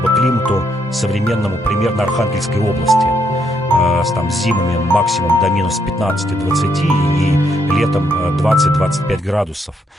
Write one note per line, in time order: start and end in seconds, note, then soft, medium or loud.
0.00 1.32 C3 medium
0.00 1.23 G3 medium
0.00 0.44 A#3 medium
0.00 1.25 E4 medium
0.00 1.33 E4 soft
0.00 6.06 C5 medium
0.05 0.85 G3 soft
0.05 0.47 E6 medium
0.45 2.07 C4 soft
0.45 1.02 C6 medium
0.87 1.32 G3 soft
1.26 3.74 F2 medium
1.26 3.67 A3 medium
1.26 3.67 F4 medium
1.26 1.64 F6 medium
1.66 2.47 C3 soft
1.66 2.08 D6 medium
2.08 4.48 C4 soft
2.08 2.91 C6 medium
2.48 3.28 C3 soft
2.88 3.75 A3 soft
2.88 3.72 A5 medium
3.29 3.74 C3 soft
3.68 6.15 A#2 medium
3.68 6.07 A#3 medium
3.68 6.07 F4 medium
3.68 4.53 A#5 medium
4.08 4.87 F3 soft
4.48 7.48 C4 medium
4.48 4.88 C6 medium
4.88 5.68 F3 soft
4.88 5.28 A#5 medium
5.28 7.74 A#3 medium
5.28 5.86 A#5 medium
5.69 6.15 F3 soft
6.08 8.55 G2 medium
6.08 8.47 G3 medium
6.08 8.47 F4 medium
6.08 8.47 B4 medium
6.08 6.51 F6 medium
6.48 7.27 D3 soft
6.48 6.69 D6 medium
6.88 9.20 D4 medium
6.88 7.72 B5 medium
7.29 8.08 D3 soft
7.68 8.54 B3 medium
7.68 7.88 D6 medium
8.09 8.55 D3 soft
8.09 8.29 D6 medium
8.48 9.20 C3 medium
8.48 9.20 G3 medium
8.48 9.20 E4 medium
8.48 9.20 C5 medium
8.48 9.20 E6 medium
8.89 9.20 G3 soft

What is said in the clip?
бы климату современному примерно Архангельской области. Э, с там, зимами максимум до минус 15-20 и летом 20-25 э, градусов.